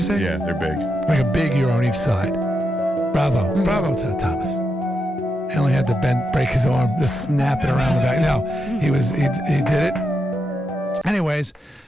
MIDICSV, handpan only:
0, 0, Header, 1, 2, 480
1, 0, Start_track
1, 0, Tempo, 735294
1, 22, Time_signature, 6, 3, 24, 8
1, 7191, End_track
2, 0, Start_track
2, 0, Title_t, "Handpan"
2, 0, Program_c, 0, 114
2, 0, Note_on_c, 0, 78, 57
2, 11, Note_on_c, 0, 54, 74
2, 20, Note_on_c, 0, 61, 70
2, 262, Note_off_c, 0, 78, 0
2, 264, Note_on_c, 0, 79, 54
2, 500, Note_on_c, 0, 62, 66
2, 502, Note_off_c, 0, 61, 0
2, 620, Note_off_c, 0, 54, 0
2, 735, Note_on_c, 0, 54, 72
2, 976, Note_on_c, 0, 71, 69
2, 982, Note_off_c, 0, 62, 0
2, 984, Note_off_c, 0, 79, 0
2, 1219, Note_on_c, 0, 79, 58
2, 1343, Note_off_c, 0, 54, 0
2, 1454, Note_on_c, 0, 54, 70
2, 1459, Note_on_c, 0, 64, 67
2, 1460, Note_off_c, 0, 71, 0
2, 1579, Note_on_c, 0, 78, 58
2, 1699, Note_on_c, 0, 76, 60
2, 1702, Note_off_c, 0, 79, 0
2, 1805, Note_off_c, 0, 78, 0
2, 1820, Note_on_c, 0, 73, 57
2, 1925, Note_off_c, 0, 76, 0
2, 1929, Note_off_c, 0, 64, 0
2, 1937, Note_on_c, 0, 64, 64
2, 1940, Note_on_c, 0, 71, 60
2, 2045, Note_off_c, 0, 73, 0
2, 2053, Note_on_c, 0, 69, 59
2, 2063, Note_off_c, 0, 54, 0
2, 2165, Note_off_c, 0, 71, 0
2, 2173, Note_on_c, 0, 71, 51
2, 2176, Note_on_c, 0, 54, 70
2, 2281, Note_off_c, 0, 69, 0
2, 2294, Note_on_c, 0, 69, 57
2, 2402, Note_off_c, 0, 71, 0
2, 2408, Note_on_c, 0, 66, 55
2, 2411, Note_on_c, 0, 73, 59
2, 2421, Note_off_c, 0, 64, 0
2, 2522, Note_off_c, 0, 69, 0
2, 2535, Note_on_c, 0, 64, 54
2, 2639, Note_off_c, 0, 66, 0
2, 2657, Note_on_c, 0, 66, 59
2, 2763, Note_off_c, 0, 64, 0
2, 2778, Note_on_c, 0, 64, 57
2, 2784, Note_off_c, 0, 54, 0
2, 2884, Note_off_c, 0, 66, 0
2, 2898, Note_off_c, 0, 73, 0
2, 2900, Note_on_c, 0, 54, 76
2, 3004, Note_off_c, 0, 64, 0
2, 3144, Note_on_c, 0, 78, 54
2, 3383, Note_on_c, 0, 66, 67
2, 3505, Note_off_c, 0, 54, 0
2, 3615, Note_on_c, 0, 54, 69
2, 3860, Note_on_c, 0, 76, 69
2, 3863, Note_off_c, 0, 66, 0
2, 3864, Note_off_c, 0, 78, 0
2, 4103, Note_on_c, 0, 78, 58
2, 4222, Note_off_c, 0, 54, 0
2, 4335, Note_on_c, 0, 54, 72
2, 4342, Note_off_c, 0, 76, 0
2, 4344, Note_on_c, 0, 57, 66
2, 4583, Note_off_c, 0, 78, 0
2, 4584, Note_on_c, 0, 76, 55
2, 4816, Note_off_c, 0, 57, 0
2, 4824, Note_on_c, 0, 57, 69
2, 4942, Note_off_c, 0, 54, 0
2, 5054, Note_on_c, 0, 54, 71
2, 5303, Note_off_c, 0, 57, 0
2, 5303, Note_off_c, 0, 76, 0
2, 5303, Note_on_c, 0, 66, 67
2, 5546, Note_on_c, 0, 78, 60
2, 5661, Note_off_c, 0, 54, 0
2, 5774, Note_on_c, 0, 54, 76
2, 5782, Note_off_c, 0, 66, 0
2, 5783, Note_on_c, 0, 61, 75
2, 6021, Note_on_c, 0, 79, 59
2, 6024, Note_off_c, 0, 78, 0
2, 6262, Note_off_c, 0, 61, 0
2, 6266, Note_on_c, 0, 62, 71
2, 6380, Note_off_c, 0, 54, 0
2, 6497, Note_on_c, 0, 54, 75
2, 6740, Note_off_c, 0, 79, 0
2, 6742, Note_on_c, 0, 71, 62
2, 6743, Note_off_c, 0, 62, 0
2, 6976, Note_on_c, 0, 79, 62
2, 7101, Note_off_c, 0, 54, 0
2, 7191, Note_off_c, 0, 71, 0
2, 7191, Note_off_c, 0, 79, 0
2, 7191, End_track
0, 0, End_of_file